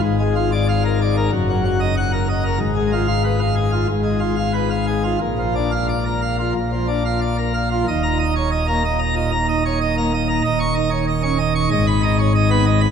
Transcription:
<<
  \new Staff \with { instrumentName = "Pipe organ" } { \time 4/4 \key ees \minor \tempo 4 = 93 << { r4 f''16 r4. r16 ges''16 r8. | r8. f''16 r2. | r8. f''16 r2. | ees''16 bes''16 ees''16 des''16 ees''16 bes''16 ees''16 bes''16 ees''16 bes''16 ees''16 des''16 ees''16 bes''16 ees''16 bes''16 |
ees''16 des'''16 ees''16 des''16 ees''16 des'''16 ees''16 des'''16 ees''16 ces'''16 ees''16 des''16 ees''16 ces'''16 ees''16 ces'''16 | } \\ { aes,16 aes16 f'16 d''16 r16 bes'16 d''16 bes'16 ges,16 ges16 ges'16 ees''16 r16 bes'16 ees''16 bes'16 | aes,16 aes16 f'16 r16 ces''16 f''16 aes'16 f'16 aes,16 aes16 f'16 f''16 ces''16 f''16 aes'16 f'16 | bes,16 f16 d'16 r16 d''16 bes'16 f''16 f'16 bes,16 f16 d'16 f''16 d''16 bes'16 f''16 f'16 | ees,8 ees'16 r8 bes16 r8 bes,16 r16 ees'16 r8 bes16 r8 |
ees,8 ees'16 r8 des'16 r8 aes,8 ees'16 r8 ces'16 r8 | } >> }
  \new Staff \with { instrumentName = "Pipe organ" } { \clef bass \time 4/4 \key ees \minor aes,,2 ges,,2 | aes,,2 aes,,2 | bes,,2 bes,,2 | ees,,1 |
ees,,2 aes,,2 | }
>>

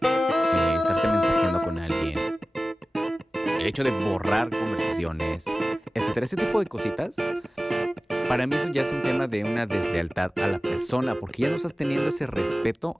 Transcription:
<<
  \new Staff \with { instrumentName = "Clean electric guitar" } { \time 4/4 \key f \major \tempo 4 = 113 <e' bes' c''>16 r16 <e' bes' c''>16 <e' bes' c''>16 <e' bes' c''>16 r8 <e' bes' c''>16 r16 <e' bes' c''>16 <e' bes' c''>16 r8. <e' bes' c''>16 r16 | <e' a' c''>16 r8 <e' a' c''>16 r8 <e' a' c''>8 r16 <e' a' c''>16 <e' a' c''>8 r16 <e' a' c''>16 <e' a' c''>16 r16 | <e' a' c''>16 r16 <e' a' c''>16 <e' a' c''>16 <e' a' c''>16 r8 <e' a' c''>16 r16 <e' a' c''>16 <e' a' c''>16 r8 <e' a' c''>8 r16 | <f' a' d''>16 r8 <f' a' d''>16 r8 <f' a' d''>16 r8 <f' a' d''>16 <f' a' d''>16 r8 <f' a' d''>16 <f' a' d''>16 r16 |
<f' a' d''>16 r16 <f' a' d''>16 <f' a' d''>16 <f' a' d''>16 r8 <f' a' d''>16 r16 <f' a' d''>16 <f' a' d''>16 r8. <f' a' d''>16 r16 | <f' aes' c''>16 r8 <f' aes' c''>16 r8 <f' aes' c''>16 r8 <f' aes' c''>16 <f' aes' c''>16 r8 <f' aes' c''>16 <f' aes' c''>16 r16 | }
  \new Staff \with { instrumentName = "Tenor saxophone" } { \time 4/4 \key f \major c'8 e'4 e'2 r8 | r1 | r1 | r1 |
r1 | r1 | }
>>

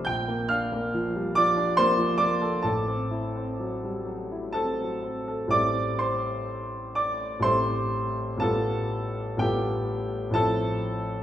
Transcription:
<<
  \new Staff \with { instrumentName = "Grand piano" } { \time 3/4 \key a \minor \tempo 4 = 63 <g'' g'''>8 <f'' f'''>4 <d'' d'''>8 <c'' c'''>8 <d'' d'''>8 | <a' a''>2 <a' a''>4 | <d'' d'''>8 <c'' c'''>4 <d'' d'''>8 <c'' c'''>4 | <a' a''>4 <g' g''>4 <a' a''>4 | }
  \new Staff \with { instrumentName = "Grand piano" } { \time 3/4 \key a \minor bes,,16 bes16 d'16 bes16 f16 g16 f16 d'16 bes16 f16 bes16 a'16 | a,,16 c'16 e'16 c'16 fis16 g16 fis16 e'16 c'16 fis16 c'16 a'16 | <a,, g c' e' a'>2 <a,, g c' e' a'>4 | <a,, g b f'>4 <a,, g b f' a'>4 <a,, f c' e'>4 | }
>>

